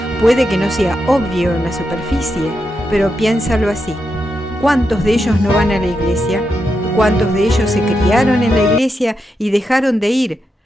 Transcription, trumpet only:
Already playing: A#4
1.45 A#4
2.45 G#4
3.46 F#4
5.16 B3
5.50 D#4
6.50 A#3
7.49 B3
8.51 F#4

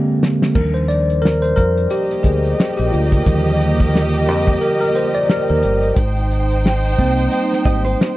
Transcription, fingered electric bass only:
0.56 D#2
1.58 F2
2.24 D2
2.79 A#1
2.94 D2
3.27 D#2
4.28 F2
5.50 D#2
5.64 G1
5.97 G#1
6.99 C2
7.66 G#1

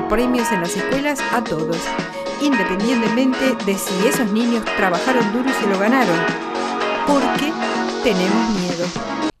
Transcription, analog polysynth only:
0.11 A#3 E4 F#4 G#4 D#5
0.38 A#3 E4 G#4 C#5 D#5
0.77 A#3 E4 G#4
2.52 A#3 E4 G#4 C#5 D#5
2.92 A#3 E4 G#4
4.66 A#3 E4 F#4 G#4 D#5
5.06 A#3 E4 F#4 G#4 F#5
6.81 A#3 E4 F#4 G#4 D#5
7.20 A#3 E4 F#4 G#4 F#5
8.95 A#3 D#4 E4 G#4 C#5

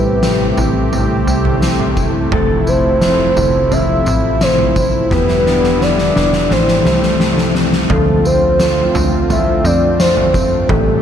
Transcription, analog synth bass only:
Already playing: A1
0.58 A1
1.27 C2
2.32 F1
3.37 F1
4.07 A1
5.11 E1
6.17 E1
6.51 A1
6.86 C2
7.90 D2
8.95 D2
9.64 F2
10.69 A1

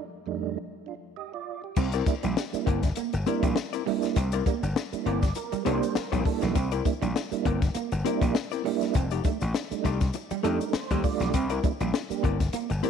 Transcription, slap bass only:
1.77 C2
2.24 A#1
2.54 muted slap bass stroke
2.67 G1
3.14 G1
3.43 A#1
4.17 C2
4.63 G1
4.93 muted slap bass stroke
5.06 G1
5.53 muted slap bass stroke
5.66 C2
5.96 muted slap bass stroke
6.12 A#1
6.43 B1
6.56 C2
7.02 A#1
7.32 muted slap bass stroke
7.45 G1
7.75 muted slap bass stroke
7.92 G1
8.22 A#1
8.95 F1
9.42 A1
9.72 muted slap bass stroke
9.85 C2
10.31 muted slap bass stroke
10.44 F2
10.74 muted slap bass stroke
10.91 D#2
11.20 B1
11.34 C2
11.80 A#1
12.10 muted slap bass stroke
12.24 G1
12.70 G1

